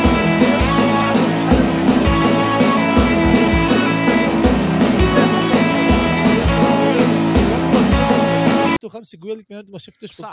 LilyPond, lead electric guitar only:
\new Staff \with { instrumentName = "Lead electric guitar" } { \time 4/4 \key a \lydian \tempo 4 = 164 e'4 e'8 cis'4. r4 | r4. cis'2 e'8~ | e'4 e'8 e'8 fis'8 e'4 r8 | r4. fis'4. e'8 e'8~ |
e'4 e'8 cis'4. r4 | r4. cis'4. cis'8 e'8 | }